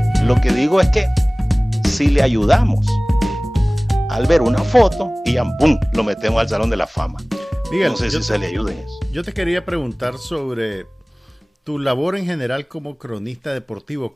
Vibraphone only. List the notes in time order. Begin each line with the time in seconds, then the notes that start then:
2.87 A#4 A#5
3.54 G#4 G#5
3.89 G4 G5
4.22 D#5 D#6
4.92 F4 F5
5.25 E5 E6
7.31 C#5 C#6
7.64 B4 B5
8.32 A4 A5
9.36 G#4 G#5
9.70 A4 A5
10.05 B4 B5
10.72 C5 C6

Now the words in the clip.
Lo que digo es que si le ayudamos al ver una foto y ya, ¡bum!, lo metemos al Salón de la Fama. no sé si se le ayuda en eso. Yo te quería preguntar sobre tu labor en general como cronista deportivo.